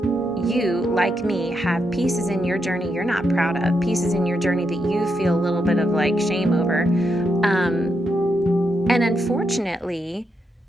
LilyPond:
<<
  \new Staff \with { instrumentName = "Handpan" } { \time 4/4 \key des \lydian \tempo 4 = 75 des'4 bes'8 des'4 aes'8 c'8 aes'8 | des'4 aes'8 des'8 aes'4 des'8 aes'8 | bes4 g'8 c'8 g'4 r8 g'8 | }
  \new Staff \with { instrumentName = "Handpan" } { \clef bass \time 4/4 \key des \lydian bes8 bes8 bes4 f2 | f8 f8 r4. f8 aes4 | f8 f8 r4. f8 bes4 | }
>>